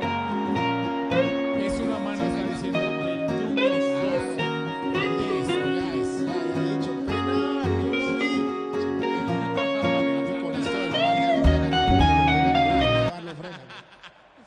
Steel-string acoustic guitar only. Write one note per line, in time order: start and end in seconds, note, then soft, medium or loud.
0.01 0.29 F#2 medium
0.01 0.29 C#3 medium
0.01 0.27 G#3 medium
0.01 0.28 A#3 medium
0.01 0.29 C#4 medium
0.01 0.30 F#4 medium
0.28 0.45 G#3 soft
0.28 0.46 A#3 soft
0.28 0.45 C#4 medium
0.28 0.44 F#4 medium
0.45 0.56 G#3 soft
0.45 0.55 A#3 soft
0.45 0.55 C#4 soft
0.45 0.56 F#4 soft
0.55 0.83 A#2 medium
0.55 0.84 F3 medium
0.55 0.81 A#3 medium
0.55 0.83 C#4 medium
0.55 0.84 F4 medium
0.55 0.84 A#4 medium
0.83 1.10 A#3 soft
0.83 1.10 C#4 medium
0.83 1.11 F4 medium
0.83 1.11 A#4 soft
1.10 1.27 A#2 medium
1.10 1.28 F3 medium
1.10 1.27 A#3 medium
1.10 1.26 C#4 medium
1.10 1.25 F4 medium
1.10 1.24 A#4 medium
1.25 1.55 A#3 soft
1.25 1.54 C#4 soft
1.25 1.53 F4 soft
1.25 1.52 A#4 soft
1.53 1.83 A#3 soft
1.53 1.82 C#4 soft
1.53 1.81 F4 soft
1.53 1.80 A#4 soft
1.81 1.91 A#3 soft
1.81 1.92 C#4 medium
1.81 1.93 F4 soft
1.81 1.92 A#4 medium
1.92 2.18 A#3 medium
1.92 2.18 C#4 soft
1.92 2.19 F4 medium
1.92 2.20 A#4 medium
2.18 2.46 A#2 medium
2.18 2.47 F3 medium
2.18 2.44 A#3 medium
2.18 2.46 C#4 medium
2.18 2.46 F4 medium
2.18 2.47 A#4 medium
2.45 2.63 A#3 medium
2.45 2.63 C#4 medium
2.45 2.62 F4 medium
2.45 2.60 A#4 medium
2.61 2.72 A#3 soft
2.61 2.73 C#4 soft
2.61 2.74 F4 soft
2.61 2.73 A#4 soft
2.73 3.01 D#3 medium
2.73 2.99 A#3 medium
2.73 3.02 C#4 medium
2.73 3.00 D#4 medium
2.73 3.02 F#4 medium
3.00 3.27 A#3 soft
3.00 3.28 C#4 medium
3.00 3.28 D#4 medium
3.00 3.29 F#4 medium
3.28 3.45 D#3 medium
3.28 3.45 A#3 medium
3.28 3.46 C#4 medium
3.28 3.45 D#4 medium
3.28 3.45 F#4 medium
3.46 3.73 C#4 soft
3.46 3.74 D#4 soft
3.46 3.71 F#4 soft
3.72 4.01 C#4 soft
3.72 4.01 D#4 soft
3.72 3.99 F#4 soft
4.00 4.11 C#4 soft
4.00 4.10 D#4 soft
4.00 4.11 F#4 medium
4.10 4.37 A#3 medium
4.10 4.39 C#4 soft
4.10 4.38 D#4 soft
4.10 4.39 F#4 soft
4.38 4.65 D#3 medium
4.38 4.64 A#3 medium
4.38 4.66 C#4 medium
4.38 4.65 D#4 medium
4.38 4.66 F#4 medium
4.65 4.81 A#3 soft
4.65 4.83 C#4 medium
4.65 4.82 D#4 medium
4.65 4.81 F#4 soft
4.82 4.94 C#4 soft
4.82 4.94 D#4 soft
4.82 4.93 F#4 soft
4.94 5.20 D#3 medium
4.94 5.19 B3 medium
4.94 5.21 C#4 medium
4.94 5.20 D#4 medium
4.94 5.21 F#4 medium
5.20 5.45 B3 soft
5.20 5.47 C#4 soft
5.20 5.46 D#4 soft
5.20 5.47 F#4 soft
5.46 5.63 D#3 medium
5.46 5.63 B3 medium
5.46 5.63 C#4 medium
5.46 5.63 D#4 medium
5.46 5.61 F#4 medium
5.62 5.90 C#4 soft
5.62 5.91 D#4 soft
5.62 5.88 F#4 soft
5.90 6.18 C#4 soft
5.90 6.19 D#4 soft
5.90 6.16 F#4 soft
6.17 6.28 C#4 soft
6.17 6.26 D#4 soft
6.17 6.28 F#4 medium
6.27 6.54 B3 medium
6.27 6.55 C#4 medium
6.27 6.54 D#4 medium
6.27 6.55 F#4 medium
6.54 6.82 D#3 medium
6.54 6.79 B3 medium
6.54 6.82 C#4 medium
6.54 6.81 D#4 medium
6.54 6.83 F#4 medium
6.80 6.98 B3 medium
6.80 6.98 C#4 medium
6.80 6.99 D#4 medium
6.80 6.96 F#4 medium
6.97 7.08 C#4 soft
6.97 7.09 D#4 soft
6.97 7.09 F#4 soft
7.08 7.36 F#2 medium
7.08 7.36 F#3 medium
7.08 7.34 A#3 medium
7.08 7.35 C#4 medium
7.08 7.37 F#4 medium
7.08 7.37 G#4 medium
7.35 7.63 A#3 medium
7.35 7.63 C#4 medium
7.35 7.64 F#4 medium
7.35 7.64 G#4 medium
7.63 7.80 F#2 medium
7.63 7.80 F#3 medium
7.63 7.81 A#3 medium
7.63 7.80 C#4 medium
7.63 7.78 F#4 medium
7.63 7.79 G#4 medium
7.79 8.08 A#3 soft
7.79 8.07 C#4 soft
7.79 8.05 F#4 medium
7.79 8.06 G#4 soft
8.06 8.35 A#3 soft
8.06 8.34 C#4 soft
8.06 8.32 F#4 medium
8.06 8.33 G#4 soft
8.33 8.44 A#3 soft
8.33 8.45 C#4 soft
8.33 8.45 F#4 soft
8.33 8.45 G#4 soft
8.45 8.72 A#3 soft
8.45 8.73 C#4 soft
8.45 8.73 F#4 medium
8.45 8.73 G#4 soft
8.73 9.00 F#2 medium
8.73 9.00 F#3 medium
8.73 8.98 A#3 medium
8.73 8.99 C#4 medium
8.73 9.01 F#4 medium
8.73 9.00 G#4 medium
8.99 9.16 A#3 soft
8.99 9.17 C#4 medium
8.99 9.14 F#4 medium
8.99 9.16 G#4 medium
9.15 9.27 C#4 soft
9.15 9.27 F#4 soft
9.15 9.28 G#4 soft
9.19 9.27 A#3 soft
9.28 9.55 A#2 medium
9.28 9.55 F3 medium
9.28 9.53 A#3 medium
9.28 9.54 C#4 medium
9.28 9.55 F4 medium
9.28 9.56 A#4 medium
9.54 9.81 A#3 medium
9.54 9.82 C#4 medium
9.54 9.82 F4 soft
9.54 9.83 A#4 medium
9.82 9.98 A#2 medium
9.82 9.98 F3 medium
9.82 9.98 A#3 medium
9.82 9.99 C#4 medium
9.82 9.98 F4 medium
9.82 9.96 A#4 medium
9.98 10.27 A#3 soft
9.98 10.25 C#4 soft
9.98 10.24 F4 soft
9.98 10.23 A#4 soft
10.24 10.54 A#3 soft
10.24 10.53 C#4 soft
10.24 10.52 F4 soft
10.24 10.51 A#4 soft
10.53 10.62 A#3 soft
10.53 10.63 C#4 soft
10.53 10.64 F4 medium
10.53 10.63 A#4 soft
10.63 10.90 A#3 medium
10.63 10.91 C#4 medium
10.63 10.91 F4 medium
10.63 10.91 A#4 medium
10.90 11.17 A#2 medium
10.90 11.18 F3 medium
10.90 11.15 A#3 medium
10.90 11.16 C#4 medium
10.90 11.18 F4 medium
10.90 11.19 A#4 medium
11.17 11.33 A#3 medium
11.17 11.34 C#4 medium
11.17 11.33 F4 medium
11.17 11.32 A#4 medium
11.33 11.43 A#3 soft
11.33 11.44 C#4 soft
11.33 11.45 F4 soft
11.33 11.44 A#4 medium
11.44 11.71 D#3 medium
11.44 11.70 A#3 medium
11.44 11.72 C#4 medium
11.44 11.71 D#4 medium
11.44 11.73 F#4 medium
11.71 11.88 A#3 medium
11.71 11.89 C#4 medium
11.71 11.88 D#4 medium
11.71 11.87 F#4 medium
11.88 12.00 C#4 medium
11.88 12.00 D#4 soft
11.88 11.99 F#4 medium
12.00 12.43 D#3 medium
12.00 12.43 A#3 medium
12.00 12.43 C#4 medium
12.00 12.43 D#4 medium
12.00 12.41 F#4 medium
12.43 12.71 C#4 soft
12.43 12.71 D#4 soft
12.43 12.69 F#4 soft
12.70 12.82 C#4 medium
12.70 12.81 D#4 soft
12.70 12.81 F#4 medium
12.81 13.07 A#3 medium
12.81 13.08 C#4 medium
12.81 13.08 D#4 medium
12.81 13.09 F#4 medium